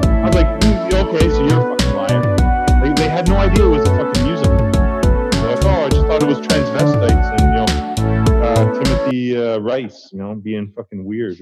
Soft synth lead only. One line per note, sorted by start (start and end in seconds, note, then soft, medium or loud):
0.03 0.87 E5 loud
1.21 1.52 A4 medium
1.50 1.79 B4 medium
1.79 2.07 C#5 medium
2.09 2.36 D5 loud
2.39 3.23 F#5 loud
3.56 3.83 A4 medium
3.86 4.17 B4 medium
4.15 4.73 C#5 medium
4.74 5.01 C#5 loud
5.03 5.34 B4 medium
5.33 5.77 C#5 medium
5.92 6.19 A4 medium
6.21 6.34 B4 medium
6.50 6.81 C#5 loud
6.79 7.08 D5 loud
7.08 7.93 F#5 loud
8.26 8.58 A4 medium
8.56 8.87 B4 medium
8.85 9.11 C#5 loud